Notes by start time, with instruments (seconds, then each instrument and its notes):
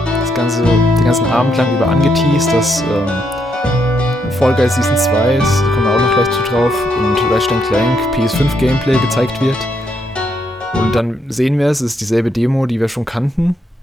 Already playing: upright bass A1
0.06 tenor saxophone E4, cavaquinho F#4 A4 D5 E5
0.21 cavaquinho A4 D5 E5
0.38 cavaquinho F#4 A4 D5 E5
0.63 upright bass A1, cavaquinho E4 A4 C5 E5, tenor saxophone E4
1.10 cavaquinho A4 C5 E5
1.24 upright bass A1, tenor saxophone C4, cavaquinho E4 A4 C5 E5
1.56 cavaquinho E4 A4 C5 E5
1.84 upright bass E2, tenor saxophone E4
2.00 cavaquinho A4 C5 E5
2.18 cavaquinho E4 A4 C5 E5
2.31 cavaquinho A4 C5 E5
2.46 cavaquinho E4 A4 C5 E5, tenor saxophone E4
2.63 cavaquinho A4 C5 E5
2.76 tenor saxophone D4, cavaquinho E4 A4 C5 E5
3.05 upright bass B1, tenor saxophone C#4, cavaquinho B4 F#5
3.53 cavaquinho B4 D5 F#5
3.63 upright bass B1, tenor saxophone B3, cavaquinho D4 B4 D5 F#5
3.98 cavaquinho D4 B4 D5 F#5
4.23 upright bass F#2
4.41 cavaquinho B4 D5 F#5
4.57 cavaquinho D4 B4 D5 F#5
4.70 cavaquinho B4 D5 F#5
4.80 tenor saxophone D4, cavaquinho D4 B4 D5 F#5
4.98 cavaquinho B4 D5 F#5
5.14 cavaquinho D4 B4 D5 F#5
5.40 upright bass G1, tenor saxophone G4, cavaquinho G4 A4 B4 D5
5.84 cavaquinho A4 B4 D5
5.98 upright bass G1, cavaquinho G4 A4 B4 D5
6.30 cavaquinho G4 A4 B4 D5
6.55 upright bass D2, tenor saxophone F#4
6.74 cavaquinho A4 B4 D5
6.90 cavaquinho G4 A4 B4 D5
7.03 cavaquinho A4 B4 D5
7.15 cavaquinho G4 A4 B4 D5
7.31 cavaquinho A4 B4 D5
7.48 cavaquinho G4 A4 B4 D5
7.73 upright bass A1, cavaquinho D4 A4 D5 E5, tenor saxophone E4
8.20 cavaquinho A4 D5 E5
8.33 upright bass A1, cavaquinho D4 A4 D5 E5
8.67 cavaquinho D4 A4 D5 E5
8.92 upright bass A1, cavaquinho E4 A4 C#5 E5
9.11 cavaquinho A4 C#5 E5
9.28 cavaquinho E4 A4 C#5 E5
9.40 cavaquinho A4 C#5 E5
9.52 cavaquinho E4 A4 C#5 E5
9.87 cavaquinho E4 A4 C#5 E5
10.15 upright bass F#1, cavaquinho F#4 A#4 C#5 F#5
10.60 cavaquinho A#4 C#5 F#5
10.74 upright bass F#1, tenor saxophone F#4, cavaquinho F#4 A#4 C#5 F#5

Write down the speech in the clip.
das ganze, den ganzen Abend lang über angeteased, dass ähm, Fall Guys Season 2, da kommen wir auch noch gleich zu drauf, und Ratchet Clank PS5 Gameplay gezeigt wird. Und dann sehen wir es, es ist dieselbe Demo, die wir schon kannten.